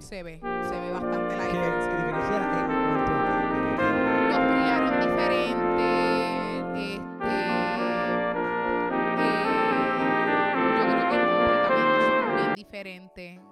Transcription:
0.43 A#1 F3 A#3 G4
0.72 F4
1.00 F3 A#3 F4 D5
1.55 F3 A#3 A#4
2.12 A#1 D#3 C4 D#4 G4
2.40 D4
2.68 C4 A4
2.96 G4
3.24 D4
3.51 D#4
3.78 A1 D#3 C4 F4 C5
4.06 A4
4.32 D#3 C4 F5
4.76 D#5
4.89 A#1 F3 A#3 D4 D5
5.18 D#4
5.46 F1 F3 C4 F4 A4
7.20 A#1 F3 A#3 D4 G4
7.49 F3 A#3 F4
7.77 A#1 F3 A#3 D5
8.05 F3 A#3
8.34 A#1 F3 A#3 D4 A#4
8.61 F3 A#3
8.88 A#1 D#3 C4 D#4 G4
9.17 D#3 C4 D#4
9.44 A#1 D#3 C4 A4
9.71 D#3 C4 G4
9.98 A#1 D#3 C4 D#4
10.27 D#3 C4 D4
10.55 A1 F3 C4 A4
10.82 F3 C4 F4
11.10 A#1 F3 A#3 D4 D5
11.38 F3 A#3
11.67 D#2 F3 A3 C4 C5
11.96 F3 A3
12.27 D2 F3 A#3 G4

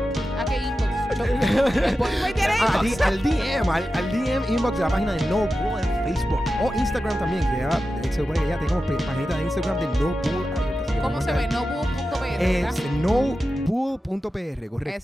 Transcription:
Already playing: F#3 C#4 D#4 G#4 A#4 C#5
0.15 F#1 F#3 C#4 D#4 A#4 D#5, snare, closed hi-hat
0.47 A#1 F#3 C#4 D#4 A#4 G#5, kick, closed hi-hat
0.62 C#4 D#4 A#4
0.77 G#1 G#3 A#3 B3 D#4 F#4 A#4, kick, closed hi-hat
0.84 B3
1.10 G#1, closed hi-hat
1.25 B3 F#4 A#4, kick
1.40 G#3 B3 F#4 A#4, snare, closed hi-hat
1.72 B1 G#3 B3 F#4 A#4, kick, closed hi-hat
1.88 B3 F#4 A#4, closed hi-hat
2.03 B3 D#4 F#4 A#4, closed hi-hat
2.20 B3 F#4 A#4, snare
2.35 F#1 G#3 B3 F#4 A#4, kick, closed hi-hat
2.67 G#1 G#3 B3 F#4 A#4, snare, closed hi-hat
2.99 G#1 G#3 B3 F#4 A#4, kick, closed hi-hat
3.15 B3 F#4 A#4
3.24 F#5
3.29 F#1 F#3 C#4 D#4 G#4 A#4 F5, kick, closed hi-hat
3.62 F#1, kick, closed hi-hat
3.78 C#4 D#4 A#4
3.94 F#3 C#4 D#4 A#4 D#5, snare, closed hi-hat
4.24 A#1 F#3 C#4 D#4 A#4, closed hi-hat
4.41 C#4 D#4 A#4
4.56 C#4 D#4 G#4 A#4 C#5, closed hi-hat
4.72 C#4 D#4 A#4, snare
4.88 G#1 F#3 C#4 D#4 A#4 F5, kick, closed hi-hat
5.19 F#1 F#3 C#4 D#4 A#4 D#5, snare, closed hi-hat
5.50 G#1 F#3 C#4 D#4 A#4 F#5, kick, closed hi-hat
5.67 C#4 D#4 A#4
5.82 A#1 A#2 G#3 C#4 F4 G#4 A#4 F5, kick, closed hi-hat
6.15 A#1 A#5, closed hi-hat
6.29 G#3 C#4 F4, kick
6.45 A#2 G#3 C#4 F4 G#5, snare, closed hi-hat
6.77 C#2 A#2 G#3 C#4 F4, kick, closed hi-hat
6.93 G#3 C#4 F4
7.08 C#4 F4 G#4 A#4 G#5, closed hi-hat
7.24 G#3 C#4 F4, snare
7.39 G#1 A#2 G#3 C#4 F4, kick, closed hi-hat
7.71 A#1 A#2 G#3 C#4 F4, snare, closed hi-hat
8.03 A#1 A#2 G#3 C#4 F4, kick, closed hi-hat
8.19 G#3 C#4 F4
8.34 F#1 F#3 C#4 D#4 G#4 A#4 C#5, kick, closed hi-hat
8.67 F#1 D#5, kick, closed hi-hat
8.83 C#4 D#4 A#4
8.99 F#3 C#4 D#4 A#4 D#5, snare, closed hi-hat
9.30 A#1 F#3 C#4 D#4 A#4 C#5, closed hi-hat
9.46 C#4 D#4 A#4
9.61 C#4 D#4 G#4 A#4 D#5, closed hi-hat
9.78 C#4 D#4 A#4, snare
9.93 G#1 F#3 C#4 D#4 A#4 C#5, kick, closed hi-hat
10.24 F#1 F#3 C#4 D#4 A#4, snare, closed hi-hat
10.56 A#1 F#3 C#4 D#4 A#4 D#5, kick, closed hi-hat
10.72 C#4 D#4 A#4
10.87 C#2 C#3 B3 D#4 F4 A#4 F5, kick, closed hi-hat
11.20 C#2, closed hi-hat
11.35 B3 F4 A#4, kick
11.51 C#3 B3 F4 A#4, snare, closed hi-hat
11.82 F2 C#3 B3 F4 A#4, kick, closed hi-hat
11.98 B3 F4 A#4, closed hi-hat
12.12 B1 B3 D#4 F4 A#4, closed hi-hat
12.29 C#2 B3 F4 A#4, snare
12.45 C#3 B3 F4 A#4, kick, closed hi-hat
12.62 C#2
12.76 C#3 B3 F4 A#4, snare, closed hi-hat
12.93 B1
13.08 F#1 C#3 G#3 B3 F4 A#4, kick, closed hi-hat
13.24 F1 A#3 B3 F4 A#4
13.39 F#1 F#2 D#3 A#3 C#4 D#4 G#4 A#4, kick, closed hi-hat
13.56 closed hi-hat

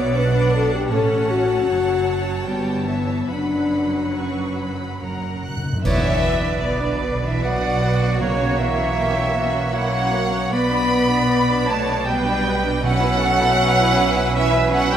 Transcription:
Already playing: B1 B2 B3 C#5 D5 E5 F#5
0.15 D4 B4 F#5
0.54 A4
0.74 G4
0.89 A1 A2 C#4 A4 C#5 F#5 A5
1.30 F#4
1.66 F#1 F#2 F#3
2.46 G1 G2 G3 B3 G5
2.88 E3 E5
3.30 F#1 F#2 F#3 D4 B4 F#5 B5
4.16 C#4 C#6
4.58 B5
5.01 F#1 F#2 A#4 F#5 A#5
5.09 F#2
5.18 F#2
5.26 F#2
5.34 F#2
5.41 F#2 F#6
5.48 F#2
5.57 F#2
5.65 F#2
5.73 F#2
5.83 B1 B2 E3 B3 B4 C#5 D5 E5, concert bass drum, crash
6.05 D4 D5
6.24 B3 B4
6.45 D4 D5
6.65 D3 B3 B4 D5
6.84 D4 D5
7.05 B3 B4
7.24 E3 D4 D5 E5
7.43 F#3 B3 F#4 B4 D5 F#5
7.62 D4 D5
7.82 B3 B4
8.00 D4 D5
8.19 B2 C#3 A#3 A#4 C#5
8.38 C#4 C#5
8.56 E3 A#3 A#4 E5
8.75 C#4 C#5
8.95 A#3 G4 A#4
9.13 C#4 C#5
9.32 A#3 A#4
9.36 F#4
9.51 C#4 C#5
9.71 F#3 A#3 A#4 C#5 F#5
9.75 E4
9.91 C#4 C#5
10.12 A#3 A#4 C#5
10.32 C#4 C#5
10.52 B1 B2 B3 B4 D5 B5
10.72 D4 D5
10.92 B3 B4
11.12 D4 D5
11.30 B3 B4 D5
11.51 D4 D5
11.68 A3 B3 B4 C#5 A5
11.89 D4 D5
12.05 G3 B3 B4 G5
12.27 D4 D5
12.46 B3 B4
12.66 D4 D5
12.82 B2 F#3 C#4 B4 C#5 E5 F#5
13.03 E4 B4
13.21 C#4 A4 C#5
13.40 E4 B4
13.59 C#4 B4 C#5
13.79 E4 B4
13.97 C#4 C#5
14.16 E4 B4
14.35 E3 C#4 C#5 E5
14.54 E4 B4
14.72 F#3 C#4 C#5 F#5
14.91 G3 E4 B4 G5

